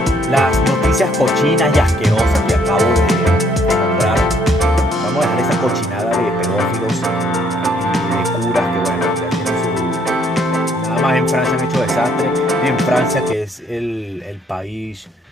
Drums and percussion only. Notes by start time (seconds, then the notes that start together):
0.06 kick, open hi-hat, shaker
0.23 shaker
0.37 mid tom, shaker
0.53 open hi-hat, shaker
0.67 snare, open hi-hat, shaker
0.83 high bongo, shaker
0.97 shaker
1.14 open hi-hat, shaker
1.28 open hi-hat, shaker
1.58 high bongo, shaker
1.74 kick, open hi-hat, shaker
1.88 open hi-hat, shaker
2.05 snare, open hi-hat
2.18 kick, shaker
2.35 open hi-hat, high bongo, shaker
2.49 kick, open hi-hat, shaker
2.66 shaker
2.79 mid tom, open hi-hat, shaker
2.96 open hi-hat, shaker
3.10 snare, open hi-hat, shaker
3.27 high bongo, shaker
3.40 open hi-hat, shaker
3.56 kick, open hi-hat, shaker
3.70 open hi-hat, shaker
4.00 mid tom, open hi-hat, high bongo, shaker
4.17 kick, open hi-hat, shaker
4.31 open hi-hat, shaker
4.47 kick, snare, open hi-hat
4.61 shaker
4.78 open hi-hat, high bongo, shaker
4.91 crash, shaker
5.08 shaker
5.22 shaker
5.39 shaker
5.52 snare, shaker
5.69 shaker
5.83 shaker
5.99 shaker
6.13 shaker
6.43 shaker
6.60 shaker
6.74 shaker
6.90 snare
7.04 shaker
7.20 shaker
7.34 shaker
7.51 shaker
7.65 shaker
7.81 shaker
7.95 snare, shaker
8.11 shaker
8.25 shaker
8.42 shaker
8.56 shaker
8.86 shaker
9.02 shaker
9.16 shaker
9.32 snare
9.46 shaker
9.63 shaker
9.77 shaker
9.93 shaker
10.07 shaker
10.24 shaker
10.37 snare, shaker
10.54 shaker
10.68 shaker
10.84 shaker
10.98 shaker
11.28 shaker
11.45 shaker
11.58 shaker
11.75 snare
11.89 shaker
12.05 shaker
12.19 shaker
12.36 shaker
12.49 shaker
12.66 shaker
12.79 snare, shaker
12.96 shaker
13.10 shaker
13.27 shaker